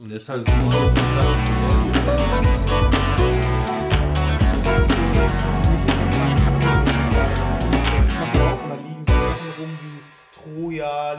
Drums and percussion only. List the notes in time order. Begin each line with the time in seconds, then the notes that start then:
0.48 kick, ride, shaker
0.60 snare
0.72 ride, shaker
0.85 kick, shaker
0.97 snare, clap, ride, shaker
1.21 kick, ride, shaker
1.34 shaker
1.46 ride, shaker
1.70 kick, ride, shaker
1.83 shaker
1.95 snare, clap, ride, shaker
2.19 snare, ride, shaker
2.32 shaker
2.44 kick, ride, shaker
2.69 ride, shaker
2.81 kick, shaker
2.93 snare, clap, ride, shaker
3.06 ride
3.18 kick, ride, shaker
3.31 shaker
3.42 ride, shaker
3.67 ride, shaker
3.80 shaker
3.92 kick, clap, ride, shaker
4.16 ride, shaker
4.29 ride, shaker
4.40 kick, ride, high conga, shaker
4.53 snare
4.65 ride, shaker
4.78 kick, high conga, shaker
4.90 snare, clap, ride, shaker
5.14 kick, ride, high conga, shaker
5.28 shaker
5.39 ride, shaker
5.51 high conga
5.64 kick, ride, shaker
5.77 shaker
5.88 snare, clap, ride, shaker
6.01 high conga, low conga
6.13 snare, ride, shaker
6.26 shaker
6.37 kick, ride, high conga, shaker
6.62 ride, shaker
6.75 kick, high conga, shaker
6.87 snare, clap, ride, shaker
7.00 ride
7.11 kick, ride, high conga, shaker
7.25 ride, shaker
7.36 ride, shaker
7.49 high conga
7.60 ride, shaker
7.73 snare, low conga, shaker
7.85 clap, ride, shaker
7.98 kick, high conga
8.10 ride, shaker
8.22 ride, shaker
8.34 kick, snare
9.08 kick, crash